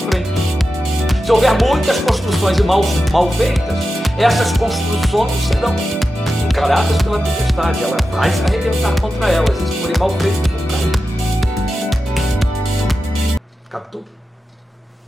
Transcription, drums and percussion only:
0.00 closed hi-hat medium
0.12 kick loud
0.12 clap loud
0.12 closed hi-hat medium
0.25 closed hi-hat soft
0.36 open hi-hat loud
0.36 high conga medium
0.36 low conga loud
0.50 closed hi-hat medium
0.61 kick loud
0.61 closed hi-hat medium
0.74 closed hi-hat soft
0.85 open hi-hat loud
0.99 closed hi-hat medium
1.10 kick loud
1.10 clap loud
1.10 closed hi-hat medium
1.10 high conga medium
1.23 closed hi-hat soft
1.35 open hi-hat loud
1.48 closed hi-hat medium
1.60 kick loud
1.60 closed hi-hat medium
1.73 closed hi-hat soft
1.73 high conga medium
1.83 open hi-hat loud
1.98 closed hi-hat medium
2.09 kick loud
2.09 clap loud
2.09 closed hi-hat medium
2.22 closed hi-hat soft
2.33 clap medium
2.33 open hi-hat loud
2.33 low conga loud
2.47 closed hi-hat medium
2.58 kick loud
2.58 closed hi-hat medium
2.71 closed hi-hat soft
2.83 open hi-hat loud
2.96 closed hi-hat medium
2.96 low conga medium
3.07 kick loud
3.07 clap loud
3.07 closed hi-hat medium
3.07 high conga loud
3.21 closed hi-hat soft
3.32 open hi-hat loud
3.45 closed hi-hat medium
3.56 kick loud
3.56 closed hi-hat medium
3.70 closed hi-hat soft
3.70 high conga medium
3.81 open hi-hat loud
3.95 closed hi-hat medium
4.06 kick loud
4.06 clap loud
4.06 closed hi-hat medium
4.20 closed hi-hat soft
4.30 open hi-hat loud
4.30 high conga medium
4.30 low conga medium
4.43 closed hi-hat medium
4.55 kick loud
4.55 closed hi-hat medium
4.68 closed hi-hat soft
4.79 open hi-hat loud
4.92 closed hi-hat medium
5.04 kick loud
5.04 clap loud
5.04 closed hi-hat medium
5.04 high conga loud
5.17 closed hi-hat soft
5.29 open hi-hat loud
5.43 closed hi-hat medium
5.53 kick loud
5.53 closed hi-hat medium
5.66 closed hi-hat soft
5.66 high conga medium
5.78 open hi-hat loud
5.91 closed hi-hat medium
6.02 kick loud
6.02 clap loud
6.02 closed hi-hat medium
6.15 closed hi-hat soft
6.26 clap medium
6.26 open hi-hat loud
6.26 low conga medium
6.40 closed hi-hat medium
6.51 kick loud
6.51 closed hi-hat medium
6.65 closed hi-hat soft
6.76 open hi-hat loud
6.90 closed hi-hat medium
6.90 low conga medium
7.00 kick loud
7.00 clap loud
7.00 closed hi-hat medium
7.00 high conga loud
7.13 closed hi-hat soft
7.25 open hi-hat loud
7.39 closed hi-hat medium
7.50 kick loud
7.50 closed hi-hat medium
7.63 closed hi-hat soft
7.63 high conga medium
7.74 open hi-hat loud
7.88 closed hi-hat medium
7.99 kick loud
7.99 clap loud
7.99 closed hi-hat medium
8.12 closed hi-hat soft
8.23 open hi-hat medium
8.23 high conga medium
8.23 low conga medium
8.37 closed hi-hat medium
8.48 kick loud
8.48 closed hi-hat medium
8.61 closed hi-hat soft
8.73 open hi-hat loud
8.86 closed hi-hat medium
8.97 kick loud
8.97 clap loud
8.97 closed hi-hat medium
8.97 high conga medium
9.11 closed hi-hat soft
9.22 open hi-hat loud
9.35 closed hi-hat medium
9.46 kick loud
9.46 closed hi-hat medium
9.60 closed hi-hat soft
9.60 high conga medium
9.71 open hi-hat loud
9.84 closed hi-hat medium
9.95 kick loud
9.95 clap loud
9.95 closed hi-hat medium
10.09 closed hi-hat medium
10.20 clap medium
10.20 open hi-hat loud
10.20 low conga medium
10.34 closed hi-hat medium
10.44 kick loud
10.44 closed hi-hat medium
10.58 closed hi-hat soft
10.69 open hi-hat loud
10.82 closed hi-hat medium
10.82 low conga medium
10.94 kick loud
10.94 clap loud
10.94 closed hi-hat medium
10.94 high conga loud
11.07 closed hi-hat soft
11.19 open hi-hat medium
11.32 closed hi-hat medium
11.43 kick loud
11.43 closed hi-hat medium
11.57 closed hi-hat soft
11.57 high conga medium
11.68 open hi-hat loud
11.82 closed hi-hat medium
11.92 kick loud
11.92 clap loud
11.92 closed hi-hat medium
12.06 closed hi-hat soft
12.17 open hi-hat medium
12.17 high conga medium
12.17 low conga medium
12.31 closed hi-hat medium
12.41 kick loud
12.41 closed hi-hat medium
12.55 closed hi-hat soft
12.66 open hi-hat loud
12.79 closed hi-hat medium
12.91 kick loud
12.91 clap loud
12.91 closed hi-hat medium
12.91 high conga medium
13.04 closed hi-hat soft
13.15 open hi-hat loud
13.29 closed hi-hat medium

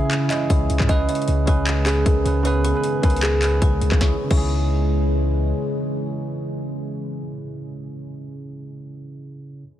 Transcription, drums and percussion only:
0.11 clap loud
0.11 closed hi-hat medium
0.31 clap medium
0.31 closed hi-hat medium
0.50 kick loud
0.50 closed hi-hat medium
0.70 closed hi-hat medium
0.80 kick loud
0.80 clap medium
0.89 kick loud
0.89 closed hi-hat medium
1.09 closed hi-hat medium
1.15 closed hi-hat medium
1.22 closed hi-hat soft
1.28 closed hi-hat medium
1.47 kick loud
1.47 closed hi-hat medium
1.67 clap loud
1.67 closed hi-hat medium
1.86 clap medium
1.86 closed hi-hat medium
2.06 kick loud
2.06 closed hi-hat medium
2.26 closed hi-hat medium
2.45 closed hi-hat medium
2.65 closed hi-hat medium
2.84 closed hi-hat medium
3.03 kick loud
3.03 closed hi-hat medium
3.03 open hi-hat medium
3.10 closed hi-hat medium
3.16 closed hi-hat medium
3.23 clap loud
3.23 closed hi-hat medium
3.42 clap medium
3.42 closed hi-hat medium
3.62 kick loud
3.62 closed hi-hat medium
3.81 closed hi-hat medium
3.92 kick loud
3.92 clap medium
4.01 kick loud
4.01 snare medium
4.31 kick loud
4.31 crash medium

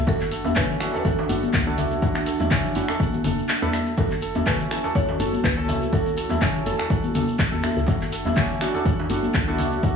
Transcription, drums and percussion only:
0.07 kick loud
0.07 djembe slap medium
0.07 shekere soft
0.21 clap soft
0.21 muted conga medium
0.21 shekere soft
0.31 open hi-hat medium
0.31 shekere loud
0.44 djembe slap medium
0.44 muted conga soft
0.44 high conga medium
0.44 djembe tone medium
0.44 djembe bass medium
0.44 shekere soft
0.56 kick loud
0.56 clap loud
0.56 mid tom loud
0.56 shekere medium
0.70 low conga medium
0.70 shekere soft
0.81 finger snap medium
0.81 open hi-hat medium
0.81 muted conga medium
0.81 shekere loud
0.94 djembe slap medium
0.94 shekere soft
1.05 kick loud
1.05 muted conga soft
1.05 djembe tone medium
1.05 high conga medium
1.05 djembe bass loud
1.05 low conga medium
1.05 shekere medium
1.19 djembe slap loud
1.29 open hi-hat medium
1.29 muted conga medium
1.29 shekere medium
1.43 high conga loud
1.43 shekere soft
1.54 kick loud
1.54 clap loud
1.54 muted conga soft
1.54 high conga medium
1.54 djembe tone medium
1.54 shekere medium
1.67 high conga medium
1.78 open hi-hat medium
1.78 mid tom medium
1.78 djembe tone medium
1.78 shekere medium
1.91 muted conga medium
1.91 shekere soft
2.02 kick loud
2.02 djembe slap medium
2.02 shekere medium
2.15 finger snap medium
2.15 clap soft
2.15 muted conga medium
2.15 shekere soft
2.26 open hi-hat medium
2.26 shekere loud
2.40 muted conga soft
2.40 djembe slap medium
2.40 high conga loud
2.40 djembe tone medium
2.40 low conga medium
2.40 djembe bass loud
2.40 shekere soft
2.51 kick loud
2.51 clap loud
2.51 mid tom loud
2.51 shekere soft
2.64 low conga medium
2.64 shekere soft
2.75 open hi-hat medium
2.75 muted conga medium
2.75 shekere medium
2.88 finger snap medium
2.88 djembe slap medium
2.88 shekere soft
3.00 kick loud
3.00 muted conga soft
3.00 high conga medium
3.00 shekere soft
3.13 high conga medium
3.13 shekere soft
3.24 open hi-hat medium
3.24 mid tom loud
3.24 muted conga medium
3.24 djembe tone medium
3.24 high conga medium
3.24 shekere loud
3.38 shekere soft
3.48 clap loud
3.48 muted conga soft
3.48 shekere soft
3.62 high conga medium
3.62 djembe bass medium
3.62 shekere soft
3.73 finger snap medium
3.73 open hi-hat medium
3.73 high conga loud
3.73 djembe tone medium
3.73 shekere medium
3.86 muted conga medium
3.86 shekere soft
3.97 kick loud
3.97 djembe slap medium
3.97 shekere medium
4.09 clap soft
4.09 muted conga medium
4.09 shekere soft
4.22 open hi-hat medium
4.22 shekere medium
4.35 muted conga soft
4.35 djembe slap medium
4.35 high conga loud
4.35 djembe tone medium
4.35 djembe bass medium
4.35 shekere soft
4.46 kick loud
4.46 clap loud
4.46 mid tom loud
4.46 shekere medium
4.60 low conga medium
4.60 shekere soft
4.71 finger snap loud
4.71 open hi-hat medium
4.71 muted conga medium
4.71 shekere loud
4.84 djembe slap medium
4.84 shekere soft
4.95 kick loud
4.95 muted conga soft
4.95 high conga medium
4.95 djembe tone medium
4.95 low conga medium
4.95 djembe bass loud
4.95 shekere medium
5.09 djembe slap loud
5.20 open hi-hat medium
5.20 muted conga soft
5.20 shekere loud
5.33 high conga loud
5.33 shekere soft
5.43 kick loud
5.43 clap loud
5.43 muted conga soft
5.43 djembe tone medium
5.43 high conga loud
5.43 shekere soft
5.58 high conga medium
5.68 open hi-hat medium
5.68 mid tom medium
5.68 djembe tone loud
5.68 shekere loud
5.82 muted conga medium
5.82 shekere soft
5.93 kick loud
5.93 shekere medium
6.06 muted conga medium
6.06 shekere soft
6.17 open hi-hat medium
6.17 shekere loud
6.29 djembe slap medium
6.29 muted conga soft
6.29 djembe tone medium
6.29 high conga loud
6.29 djembe bass medium
6.29 low conga medium
6.29 shekere soft
6.42 kick loud
6.42 clap loud
6.42 mid tom medium
6.42 shekere medium
6.54 low conga medium
6.54 shekere soft
6.66 open hi-hat medium
6.66 muted conga medium
6.66 shekere medium
6.79 finger snap medium
6.79 djembe slap medium
6.79 shekere soft
6.90 kick loud
6.90 muted conga soft
6.90 shekere medium
7.03 high conga loud
7.03 shekere soft
7.14 open hi-hat loud
7.14 mid tom loud
7.14 muted conga medium
7.14 high conga loud
7.14 djembe tone loud
7.14 shekere loud
7.28 shekere soft
7.38 kick loud
7.38 clap loud
7.38 shekere medium
7.52 high conga medium
7.52 djembe bass medium
7.52 shekere soft
7.63 finger snap loud
7.63 open hi-hat medium
7.63 djembe tone loud
7.63 high conga medium
7.63 shekere medium
7.77 muted conga medium
7.77 shekere soft
7.87 kick loud
7.87 djembe slap medium
7.87 shekere medium
8.01 clap soft
8.01 muted conga medium
8.01 shekere soft
8.12 open hi-hat medium
8.12 shekere loud
8.25 muted conga soft
8.25 djembe slap medium
8.25 djembe tone medium
8.25 high conga loud
8.25 djembe bass medium
8.25 shekere soft
8.37 kick loud
8.37 clap loud
8.37 mid tom medium
8.37 shekere soft
8.50 low conga medium
8.50 shekere soft
8.61 finger snap loud
8.61 open hi-hat medium
8.61 muted conga medium
8.61 shekere loud
8.74 djembe slap medium
8.74 shekere soft
8.85 kick loud
8.85 muted conga soft
8.85 djembe tone medium
8.85 high conga medium
8.85 djembe bass loud
8.85 low conga medium
8.85 shekere medium
9.00 djembe slap medium
9.10 open hi-hat medium
9.10 muted conga medium
9.10 shekere medium
9.23 high conga loud
9.23 shekere soft
9.34 kick loud
9.34 clap loud
9.34 muted conga soft
9.34 high conga loud
9.34 djembe tone medium
9.34 shekere medium
9.49 high conga medium
9.59 open hi-hat medium
9.59 mid tom medium
9.59 djembe tone medium
9.59 shekere medium
9.72 muted conga soft
9.72 shekere soft
9.83 kick loud
9.83 shekere medium

